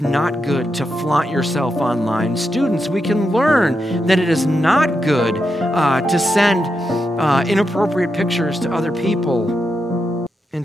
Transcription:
<<
  \new Staff \with { instrumentName = "Upright piano" } { \time 4/4 \key bes \major \tempo 4 = 70 r1 | r4. d''8 c''16 ees''16 f''8 g''16 a''16 bes''8 | r1 | }
  \new Staff \with { instrumentName = "Upright piano" } { \clef bass \time 4/4 \key bes \major bes,8 f8 f'8 f8 d'8 f8 d'8 f8 | a,8 f8 c'8 f8 a8 f8 a8 f8 | bes,8 f8 d'8 f8 bes8 f8 bes8 f8 | }
>>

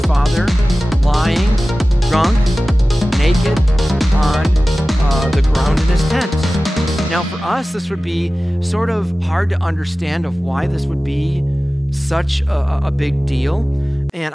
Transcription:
<<
  \new Staff \with { instrumentName = "Synth pluck" } { \clef bass \time 4/4 \key ees \mixolydian \tempo 4 = 136 f16 f16 aes'16 aes16 f16 aes16 f16 bes'16 des'16 f16 aes'16 aes16 des'16 aes16 f16 bes'16 | f16 f16 aes'16 aes16 des'16 aes16 f16 bes16 bes16 f16 aes'16 aes16 des'16 bes16 f16 des'16 | ees16 ees16 bes'16 g16 ees16 g16 ees16 ees''16 ees'16 ees16 bes'16 g16 ees'16 g16 ees16 ees''16 | ees16 ees16 bes'16 g16 ees'16 g16 ees16 bes16 bes16 ees16 bes'16 g16 ees'16 bes16 ees16 ees'16 |
r1 | r1 | r1 | r1 | }
  \new Staff \with { instrumentName = "Analog synth bass" } { \clef bass \time 4/4 \key ees \mixolydian r16 bes,,16 bes,,16 aes,,16 r16 bes,,16 bes,,16 bes,,16 r16 bes,,16 bes,,16 bes,,16 r16 bes,,16 bes,,16 bes,,16 | r16 bes,,16 bes,,16 aes,,16 r16 bes,,16 bes,,16 bes,,16 r16 bes,,16 bes,,16 bes,,16 r16 bes,,16 bes,,16 bes,,16 | r16 ees,16 ees,16 des,16 r16 ees,16 ees,16 ees,16 r16 ees,16 ees,16 ees,16 r16 ees,16 ees,16 ees,16 | r16 ees,16 ees,16 des,16 r16 ees,16 ees,16 ees,16 r16 ees,16 f,16 ees,16 r16 ees,16 ees,16 ees,16 |
f,1~ | f,1 | des,1~ | des,1 | }
  \new DrumStaff \with { instrumentName = "Drums" } \drummode { \time 4/4 <hh bd>16 hh16 hho16 hh16 <hh bd sn>16 hh16 hho16 hh16 <hh bd>16 hh16 hho16 hh16 <hh bd sn>16 hh16 hho16 hh16 | <hh bd>16 hh16 hho16 hh16 <hh bd sn>16 hh16 hho16 hh16 <hh bd>16 hh16 hho16 hh16 <hh bd sn>16 hh16 hho16 hh16 | <hh bd>16 hh16 hho16 hh16 <hh bd sn>16 hh16 hho16 hh16 <hh bd>16 hh16 hho16 hh16 <hh bd sn>16 hh16 hho16 hh16 | <hh bd>16 hh16 <hho bd>16 hh16 <hh bd sn>16 hh16 hho16 hh16 <hh sn>16 hh16 <hho sn>16 hh16 <hh sn>16 <hh sn>16 hho16 <hh sn>16 |
cymc4 r4 r4 r4 | r4 r4 r4 r4 | r4 r4 r4 r4 | r4 r4 r4 r4 | }
>>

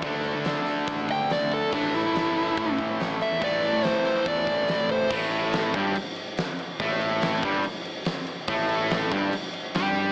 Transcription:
<<
  \new Staff \with { instrumentName = "Lead electric guitar" } { \time 4/4 \key g \mixolydian \tempo 4 = 142 r2 r8 g''8 d''8 a'8 | d'8 e'2 r4 e''8 | d''4 c''8 c''8 d''4. c''8 | r1 |
r1 | r1 | }
  \new Staff \with { instrumentName = "Distorted electric guitar" } { \clef bass \time 4/4 \key g \mixolydian <d a d'>1 | <a, e a>1 | <a, e a>1 | <a, a>4. <g, g>8 r2 |
<a, a>4. <g, g>8 r2 | <a, a>4. <g, g>8 r4 <g g'>4 | }
  \new Staff \with { instrumentName = "Fingered electric bass" } { \clef bass \time 4/4 \key g \mixolydian d,8. d8 r8. a,,8 d,8. d,8 r16 | a,,8. g,,4~ g,,16 a,4 a,,8 r16 e,16 | a,,8. a,8 r8. e,8 a,,8. a,,8 r16 | a,,4. g,,8 r2 |
a,,4. g,,8 r2 | a,,4. g,,8 r4 g,4 | }
  \new DrumStaff \with { instrumentName = "Drums" } \drummode { \time 4/4 <hho bd>8 hho8 <hho sn>8 hho8 <hho bd>8 <hho bd>8 <hho sn>8 <hho bd>8 | <hho bd>8 hho8 <hho sn>8 hho8 <hho bd>8 <hho bd>8 <hho sn>8 hho8 | <hho bd>8 hho8 <hho sn>8 hho8 <hho bd>8 <hho bd>8 <hho sn>8 <hho bd>8 | <cymc bd>8 cymc8 <cymc sn>8 <cymc bd>8 cymc8 cymc8 <cymc sn>8 cymc8 |
<cymc bd>8 cymc8 <cymc sn>8 <cymc bd>8 cymc8 cymc8 <cymc sn>8 cymc8 | <cymc bd>8 cymc8 <cymc sn>8 <cymc bd>8 cymc8 cymc8 <cymc sn>8 cymc8 | }
>>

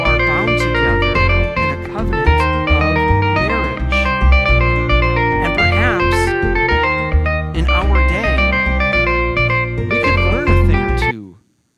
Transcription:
<<
  \new Staff \with { instrumentName = "Clean electric guitar" } { \time 4/4 \key bes \major \tempo 4 = 108 d''16 c''8 d''16 c''16 bes'8 d''16 c''16 d''8 c''16 r8. a'16 | bes'16 c''8 d''16 ees''16 bes'8 bes'16 ees''16 c''8 r16 d''16 c''8 d''16 | d''16 c''8 d''16 c''16 bes'8 d''16 f''16 d''8 c''16 a'16 g'8 a'16 | bes'16 c''8 r16 ees''16 r8 d''16 r16 c''8 ees''16 d''16 c''8 d''16 |
d''16 c''8 d''16 c''16 r8 d''16 c''16 d''8 c''16 r16 g'8 a'16 | }
  \new Staff \with { instrumentName = "Steel-string acoustic guitar" } { \time 4/4 \key bes \major << { f'8 d'4 bes'8 a'8 f'4 a'8 | ees'8 bes4 g'8 ees'8 c'4 g'8 | f'8 d'4. a'8 f'4 a'8 | ees'8 bes4. ees'8 c'4 g'8 |
f'4. bes'8 a'8 f'4. | } \\ { bes,4 f4 f4 c'4 | ees4 g4 c4 g4 | bes,4 d8 ees8 f2 | ees4 ees8 d8 c4 g4 |
bes,4 f4 f4 g8 f8 | } >> }
  \new Staff \with { instrumentName = "Upright bass" } { \clef bass \time 4/4 \key bes \major bes,,8. bes,,8. ges,,8 f,,8 r16 f,,8 r16 f,,16 r16 | ees,8. ees,8. g,8 c,8 r16 c,8 r16 c,16 r16 | bes,,8. bes,,8. g,,8 f,,8 r16 f,,8 r16 f,,16 r16 | ees,8. ees,8. c,8 c,8 r16 c,8 r16 c,16 r16 |
bes,,8. bes,,8. g,,8 f,,8 r16 f,,8 r16 bes,,16 r16 | }
>>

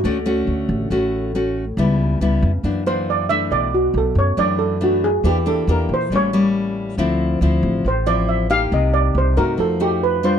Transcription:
<<
  \new Staff \with { instrumentName = "Steel pan" } { \time 4/4 \key d \lydian \tempo 4 = 138 fis'2 r2 | r2 r8 c''8 d''8 e''8 | d''8 fis'8 a'8 cis''8 d''8 a'8 fis'8 gis'8 | g'8 a'8 bes'8 c''8 cis''8 r4. |
r2 c''8 d''8 e''8 f''8 | ees''8 d''8 c''8 bes'8 a'8 g'8 b'8 c''8 | }
  \new Staff \with { instrumentName = "Nylon-string guitar" } { \time 4/4 \key d \lydian << { <a cis' fis'>8 <a cis' fis'>4. <a cis' fis'>4 <a cis' fis'>8 r8 | <g b e'>4 <g b e'>8 r8 <e ais d'>8 <e ais d'>4 <e a d'>8~ | <e a d'>8 r4. <e a d'>4 <e a d'>8 r8 | <bes d' g'>8 <bes d' g'>8 <bes d' g'>8 r8 <g bes cis'>8 <g bes cis'>4. |
<f c' e'>4 <f c' e'>4 r8 <f c' e'>4 <bes dis' g'>8~ | <bes dis' g'>4. <a ees' fis'>4 <a ees' ges'>4 <g d' f'>8 | } \\ { d2 a,2 | cis2 fis,2 | b,2 fis,2 | e2 a,2 |
d2 a,2 | c2 f2 | } >> }
  \new Staff \with { instrumentName = "Upright bass" } { \clef bass \time 4/4 \key d \lydian d,4 d,8 a,,8 a,,2 | cis,4 cis,8 f,8 fis,2 | b,,4 b,,8 fis,8 fis,2 | e,4 e,8 bes,8 a,,2 |
d,4 d,8 a,,8 a,,2 | c,4 c,8 g,8 f,2 | }
>>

